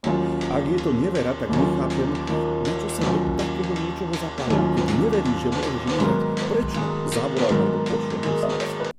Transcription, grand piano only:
X:1
M:4/4
L:1/8
Q:"Swing" 1/4=161
K:Ebm
V:1 name="Grand piano"
z8 | z8 | z8 | z8 |
z8 | z4 z e d c |]
V:2 name="Grand piano" clef=bass
[E,,E,G,DF]8 | [E,,E,G,DF]4 [E,F,B,E]4 | [E,,E,G,DF]8 | [E,,E,G,DF]8 |
[A,,E,G,CB]4 [E,B,A]4 | [A,,E,G,CB]4 [E,B,A]4 |]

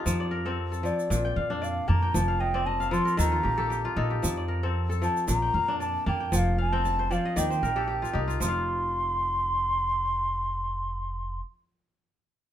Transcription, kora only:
X:1
M:4/4
L:1/16
Q:"Swing 16ths" 1/4=115
K:Fmix
V:1 name="Kora"
F d B A2 A3 z g f2 d2 a g- | g f e d e f A B A F G A G F A G- | G d B A2 A3 z g f2 d2 a g- | g z f g a c d e d c B A G F G F- |
F z12 z3 | z16 |]
V:2 name="Kora"
F,2 z C2 z F,2 B,,2 z D2 z B,2 | F,2 z C2 z F,2 E,2 z G2 z E2 | F,2 z C2 z F,2 B,,2 z D2 z B,2 | F,2 z C2 z F,2 E,2 z G2 z E2 |
[F,Ff]16- | [F,Ff]16 |]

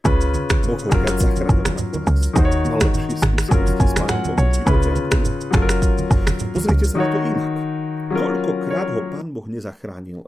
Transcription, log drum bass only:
X:1
M:4/4
L:1/16
Q:"Swing 16ths" 1/4=104
K:F#
V:1 name="Log drum bass" clef=bass
C,,3 z3 F,,,4 F,,,2 z2 C,,2 | D,,3 z3 G,,,2 F,,,2 F,,,2 z2 B,,,2 | C,,3 z3 F,,,4 F,,,2 z2 C,,2 | z16 |]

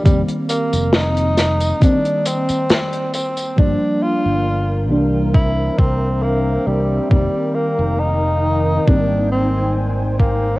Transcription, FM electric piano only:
X:1
M:4/4
L:1/8
Q:"Swing 16ths" 1/4=68
K:Fdor
V:1 name="FM electric piano" clef=bass
[E,G,B,C]4 [E,G,B,C]4 | [F,G,B,D]3 [=E,G,B,D]4- [E,G,B,D] | [E,G,B,C]4 [E,G,B,C]4 |]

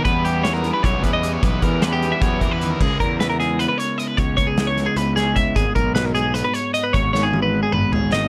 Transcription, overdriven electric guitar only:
X:1
M:7/8
L:1/8
Q:1/4=152
K:C#dor
V:1 name="Overdriven electric guitar"
[E,=G,B,E] [G,B,E] [E,G,B,E] [E,G,B,E] [E,G,B,E] [E,G,B,E] [E,G,B,E] | [E,=G,B,E] [G,B,E] [E,G,B,E] [E,G,B,E] [E,G,B,E] [E,G,B,E] [E,G,B,E] | z6 z | z6 z |
z6 z | z6 z |]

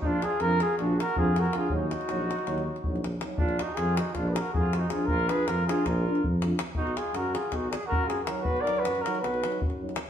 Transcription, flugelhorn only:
X:1
M:9/8
L:1/16
Q:3/8=107
K:Bbphr
V:1 name="Flugelhorn"
F2 A2 B2 A2 G2 B2 A2 B2 A2 | G12- G2 z4 | F2 G2 A2 G2 F3/2 c/2 B2 A2 G2 A2 | B2 c2 B2 A2 B4- B/2 z4 z3/2 |
^F2 A2 B2 A2 F3/2 =d/2 z2 B2 A2 B2 | =B2 =d2 B2 _B2 =B4- B/2 z4 z3/2 |]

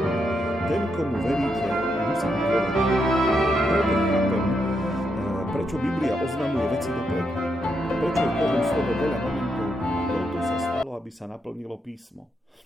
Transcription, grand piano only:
X:1
M:2/4
L:1/16
Q:1/4=111
K:Fmix
V:1 name="Grand piano"
F,, F B A F,, F A G | [K:F] A,,, F A G A C F c | B,,, D G F C,, C G F | D,, A, D C G,, B, D C |
C,, C G, F, C G, C G | F,,2 A,2 C2 A2 | E,,2 [CG]2 F,,2 [CF]2 | A,,,2 [CF]2 B,,,2 [DG]2 |
C,,2 [CF]2 C,,2 [CE]2 | F,,2 A,2 C2 F2 |]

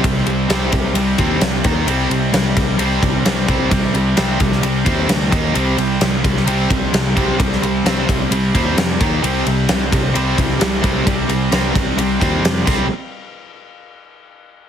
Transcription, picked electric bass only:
X:1
M:4/4
L:1/8
Q:1/4=131
K:Cm
V:1 name="Picked electric bass" clef=bass
C,, C,, C,, C,, C,, E,, C,, E,, | C,, C,, C,, C,, C,, C,, C,, C,, | C,, C,, C,, C,, C,, E,, D,, E,, | C,, C,, C,, C,, C,, C,, C,, C,, |
C,, C,, C,, C,, C,, E,, F,, E,, | C,, C,, C,, C,, C,, C,, C,, C,, | C,, C,, C,, C,, C,, E,, F,, C,, | z8 |]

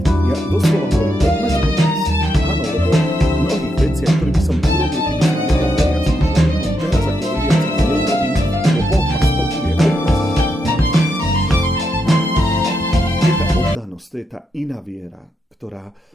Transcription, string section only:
X:1
M:4/4
L:1/16
Q:1/4=105
K:Dm
V:1 name="String section"
[dd']6 z2 [_e_e']6 z2 | [ee']12- [ee']2 z2 | [_e_e']12- [ee']3/2 z/2 [Aa]/2 [Bb]/2 [cc']/2 [dd']/2 | [ee']12- [ee']2 z2 |
[dd']12- [dd']/2 z/2 [Dd]/2 [Ee]/2 [Ff]/2 [Gg]/2 [Aa]/2 [Bb]/2 | [cc']16 |]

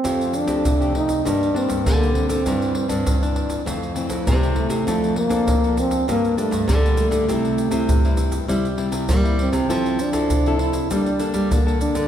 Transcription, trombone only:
X:1
M:4/4
L:1/8
Q:1/4=100
K:F
V:1 name="Trombone"
C D2 _E D C B, C- | C3 z3 G, A,- | A, B,2 C B, A, G, A,- | A,3 z3 B, C- |
C D2 E D z B, D |]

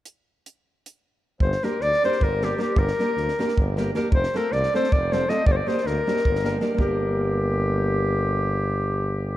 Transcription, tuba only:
X:1
M:7/8
L:1/8
Q:1/4=156
K:Gm
V:1 name="Tuba" clef=bass
z6 z | G,,, z D,, z G,,,3 | G,,, z D,, z G,,,3 | F,,, z C,, z F,,,3 |
G,,, z D,, z G,,,3 | G,,,6- G,,,- | G,,,6- G,,, |]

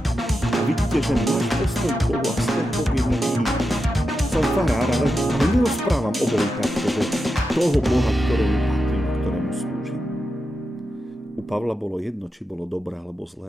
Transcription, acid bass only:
X:1
M:4/4
L:1/16
Q:"Swing 16ths" 1/4=123
K:Cphr
V:1 name="Acid bass" clef=bass
B,, B, A, B,, D B, A, E, B,,2 A, B,, D z A, B, | B,, B, A, B,, D B, A, E, B,,2 A, B,, D z A, B, | E, E D E, G E D A, E,2 D E, G z D E | z16 |
C,2 z12 z2 | z16 |]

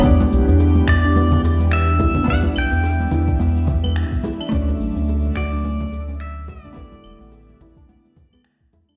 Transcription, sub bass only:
X:1
M:4/4
L:1/16
Q:"Swing 16ths" 1/4=107
K:Edor
V:1 name="Sub bass" clef=bass
E,, z B,,, E,,3 E,,4 E,,4- E,, z | E,, z B,,, E,,3 E,, z E,,4- E,, z3 | D,, z A,,, D,,3 D,,4 D,,4- D,, z | A,,, z E,,, A,,,3 A,,, z6 z E,, z |]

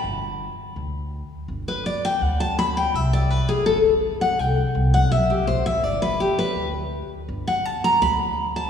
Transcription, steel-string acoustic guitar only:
X:1
M:4/4
L:1/8
Q:1/4=166
K:Glyd
V:1 name="Steel-string acoustic guitar"
b4 z4 | z B d g f a b g | e d B ^G A z2 f | g3 f e G =c e |
d B G B2 z3 | z f a _b =b3 a |]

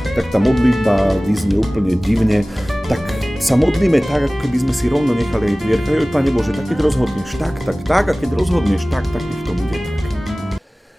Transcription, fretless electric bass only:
X:1
M:4/4
L:1/16
Q:"Swing 16ths" 1/4=113
K:E
V:1 name="Fretless electric bass" clef=bass
E,,2 z C, z B,,,2 E,3 E,, z =D,, z E,, z | A,,,2 z F,, z E,,2 A,, =G,,,2 G,,, z =F,,, z B,,, z | [K:Cm] C,,4- C,, C,2 G,,2 F,, C,,2 B,,, F,,2 z | G,,4- G,, C,, z C,2 C, F,,2 G,, C,, E,,2- |
E,,4- E,, E,2 B,,,2 G,, E,,2 _D,, A,, G,,2 |]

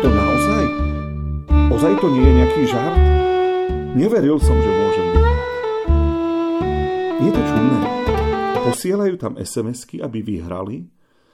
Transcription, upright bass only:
X:1
M:6/8
L:1/8
Q:3/8=82
K:none
V:1 name="Upright bass" clef=bass
D,,3 D,,3 | D,, z2 D,, z2 | D,, z2 D,, z2 | D,, z2 D,, z2 |
D,, z2 D,, z2 | D,, z2 D,, z2 |]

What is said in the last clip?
To naozaj? Ozaj to nie je nejaký žart? Neveril som, že môžem vyhrať. Je to čudné. Posielajú tam SMS-ky, aby vyhrali